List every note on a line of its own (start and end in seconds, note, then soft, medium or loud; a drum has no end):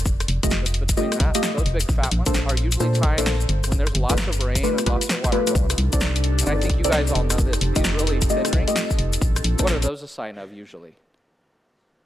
0.00 0.25 F1 medium
0.05 kick loud
0.05 maracas medium
0.20 cross-stick soft
0.20 closed hi-hat soft
0.20 maracas soft
0.28 0.39 F1 loud
0.28 open hi-hat loud
0.43 0.94 F1 medium
0.43 0.51 A3 medium
0.43 0.51 F4 medium
0.43 0.51 G4 medium
0.43 0.51 D#5 medium
0.43 kick loud
0.43 closed hi-hat medium
0.43 maracas medium
0.50 snare loud
0.50 maracas medium
0.66 closed hi-hat medium
0.66 maracas soft
0.74 open hi-hat medium
0.89 kick medium
0.89 closed hi-hat medium
0.89 maracas medium
0.97 1.16 A3 medium
0.97 1.16 F4 medium
0.97 1.16 G4 medium
0.97 1.16 D#5 medium
0.97 maracas medium
1.12 cross-stick soft
1.12 closed hi-hat soft
1.12 maracas soft
1.20 1.31 C2 medium
1.20 kick loud
1.20 open hi-hat loud
1.34 1.51 A3 loud
1.34 1.51 F4 medium
1.34 1.51 G4 medium
1.34 1.51 D#5 loud
1.34 closed hi-hat medium
1.34 maracas medium
1.43 snare loud
1.43 maracas medium
1.58 kick medium
1.58 maracas soft
1.66 1.85 F1 loud
1.66 open hi-hat medium
1.80 closed hi-hat medium
1.80 maracas medium
1.89 2.07 A#1 loud
1.89 kick loud
1.89 maracas medium
2.03 cross-stick soft
2.03 closed hi-hat soft
2.03 maracas soft
2.11 2.23 A#1 loud
2.11 open hi-hat loud
2.26 2.77 A#1 medium
2.26 2.34 A#3 medium
2.26 2.34 D4 medium
2.26 2.34 A4 medium
2.26 2.34 C5 medium
2.26 kick loud
2.26 closed hi-hat medium
2.26 maracas medium
2.34 snare loud
2.34 maracas medium
2.49 closed hi-hat medium
2.49 maracas soft
2.57 open hi-hat medium
2.72 closed hi-hat medium
2.72 maracas medium
2.80 3.05 A#2 medium
2.80 2.99 A#3 medium
2.80 2.99 D4 medium
2.80 2.99 A4 medium
2.80 2.99 C5 medium
2.80 maracas medium
2.95 closed hi-hat soft
2.95 maracas soft
3.03 3.46 A#1 medium
3.03 kick loud
3.03 open hi-hat loud
3.18 3.34 A#3 loud
3.18 3.34 D4 medium
3.18 3.34 A4 medium
3.18 3.34 C5 loud
3.18 closed hi-hat medium
3.18 maracas medium
3.26 snare loud
3.26 maracas medium
3.40 maracas soft
3.49 3.91 G1 medium
3.49 open hi-hat medium
3.64 cross-stick medium
3.64 closed hi-hat medium
3.64 maracas medium
3.72 kick loud
3.72 maracas medium
3.86 cross-stick medium
3.86 closed hi-hat soft
3.86 maracas soft
3.95 4.06 G1 medium
3.95 open hi-hat loud
4.09 4.60 G1 medium
4.09 4.17 A3 medium
4.09 4.17 F4 medium
4.09 4.17 G4 medium
4.09 4.17 B4 loud
4.09 kick loud
4.09 closed hi-hat medium
4.09 maracas medium
4.17 snare loud
4.17 maracas medium
4.32 closed hi-hat soft
4.32 maracas soft
4.41 open hi-hat medium
4.55 kick medium
4.55 closed hi-hat medium
4.55 maracas medium
4.63 4.82 A3 medium
4.63 4.82 F4 medium
4.63 4.82 G4 medium
4.63 4.82 B4 medium
4.63 maracas medium
4.78 cross-stick medium
4.78 closed hi-hat soft
4.78 maracas soft
4.86 4.97 B1 medium
4.86 5.00 A3 loud
4.86 5.00 F4 medium
4.86 5.00 G4 medium
4.86 5.00 B4 loud
4.86 kick loud
4.86 open hi-hat loud
5.01 closed hi-hat medium
5.01 maracas medium
5.09 snare loud
5.09 maracas medium
5.24 kick medium
5.24 cross-stick medium
5.24 closed hi-hat soft
5.24 maracas soft
5.32 5.45 A3 loud
5.32 5.45 F4 medium
5.32 5.45 G4 medium
5.32 5.45 B4 loud
5.32 open hi-hat medium
5.47 5.54 A3 medium
5.47 5.54 F4 medium
5.47 5.54 G4 medium
5.47 5.54 B4 medium
5.47 closed hi-hat medium
5.47 maracas medium
5.55 5.74 C2 loud
5.55 7.14 D4 medium
5.55 9.18 D#4 medium
5.55 9.18 G4 medium
5.55 7.14 A4 medium
5.55 kick loud
5.55 maracas medium
5.70 cross-stick medium
5.70 closed hi-hat soft
5.70 maracas soft
5.78 5.89 C2 medium
5.78 open hi-hat loud
5.93 6.43 C2 medium
5.93 6.00 C4 medium
5.93 6.00 D#4 medium
5.93 6.00 A4 medium
5.93 6.00 D5 loud
5.93 kick loud
5.93 closed hi-hat medium
5.93 maracas medium
6.00 snare loud
6.00 maracas medium
6.16 closed hi-hat soft
6.16 maracas soft
6.24 open hi-hat medium
6.39 closed hi-hat medium
6.39 maracas medium
6.46 6.71 G1 medium
6.46 6.66 C4 medium
6.46 6.66 D#4 medium
6.46 6.66 A4 medium
6.46 6.66 D5 medium
6.46 maracas medium
6.62 closed hi-hat soft
6.62 maracas soft
6.70 7.12 C2 medium
6.70 kick loud
6.70 open hi-hat loud
6.84 7.00 C4 loud
6.84 7.00 D#4 medium
6.84 7.00 A4 medium
6.84 7.00 D5 loud
6.84 closed hi-hat medium
6.84 maracas medium
6.92 snare loud
6.92 maracas medium
7.07 maracas soft
7.15 7.58 F1 medium
7.15 9.19 C4 medium
7.15 9.89 A4 medium
7.15 open hi-hat medium
7.30 cross-stick medium
7.30 closed hi-hat medium
7.30 maracas medium
7.38 kick loud
7.38 maracas medium
7.53 cross-stick medium
7.53 closed hi-hat soft
7.53 maracas soft
7.61 7.72 F1 loud
7.61 open hi-hat loud
7.76 8.27 F1 medium
7.76 7.84 A3 medium
7.76 7.84 F4 medium
7.76 7.84 G4 medium
7.76 7.84 D#5 medium
7.76 kick loud
7.76 closed hi-hat medium
7.76 maracas medium
7.84 snare loud
7.84 maracas medium
7.99 closed hi-hat soft
7.99 maracas soft
8.07 open hi-hat medium
8.21 kick medium
8.21 closed hi-hat medium
8.21 maracas medium
8.30 8.49 A3 medium
8.30 8.49 F4 medium
8.30 8.49 G4 medium
8.30 8.49 D#5 medium
8.30 maracas medium
8.45 cross-stick medium
8.45 closed hi-hat soft
8.45 maracas soft
8.53 8.64 C2 medium
8.53 kick loud
8.53 open hi-hat loud
8.68 8.83 A3 loud
8.68 8.83 F4 medium
8.68 8.83 G4 medium
8.68 8.83 D#5 loud
8.68 closed hi-hat medium
8.68 maracas medium
8.76 snare loud
8.76 maracas medium
8.90 kick medium
8.90 maracas soft
8.99 9.17 F1 loud
8.99 open hi-hat medium
9.13 closed hi-hat medium
9.13 maracas medium
9.21 9.40 A#1 loud
9.21 9.89 C4 medium
9.21 9.89 D4 medium
9.21 9.89 F4 medium
9.21 kick loud
9.21 maracas medium
9.36 cross-stick medium
9.36 closed hi-hat soft
9.36 maracas soft
9.44 9.55 A#1 loud
9.44 open hi-hat loud
9.59 9.89 A#1 medium
9.59 9.67 A#3 medium
9.59 9.67 D4 medium
9.59 9.67 A4 medium
9.59 9.67 C5 medium
9.59 kick loud
9.59 closed hi-hat medium
9.59 maracas medium
9.67 snare loud
9.67 maracas medium
9.82 closed hi-hat soft
9.82 maracas soft